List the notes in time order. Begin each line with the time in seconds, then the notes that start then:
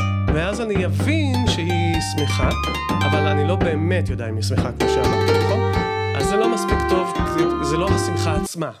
Already playing: G2 F5 G5
0.00 D5
0.27 D2, frame drum
0.53 frame drum
0.75 G2, frame drum
1.00 frame drum
1.34 A5
1.46 G2, frame drum
1.70 G5
1.94 G2 A#5
2.18 C6
2.30 D6
2.41 D2, frame drum
2.51 D#6
2.63 C6, frame drum
2.74 A#5
2.89 G2 A5, frame drum
3.01 G5
3.12 G4, frame drum
3.60 G2, frame drum
4.08 G2
4.56 D2, frame drum
4.80 G4 A4, frame drum
5.04 G2 G4 A4, frame drum
5.13 G4
5.21 G4
5.26 G4 A#4, frame drum
5.34 G4 A4
5.41 G4 A#4
5.49 G4
5.73 G2 A4, frame drum
6.20 G3 G4
6.44 F4
6.52 G4
6.59 F4
6.68 D2 G4, frame drum
6.91 F4
6.95 F4, frame drum
7.15 D2 D#4, frame drum
7.20 D#4
7.38 F4
7.42 F4, frame drum
7.87 G2 G4, frame drum
7.92 G4
8.36 G3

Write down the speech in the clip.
ואז אני אבין שהיא שמחה, אבל אני לא באמת יודע אם היא שמחה כמו שאמרנו, נכון? אז זה לא מספיק טוב, זה לא השמחה עצמה,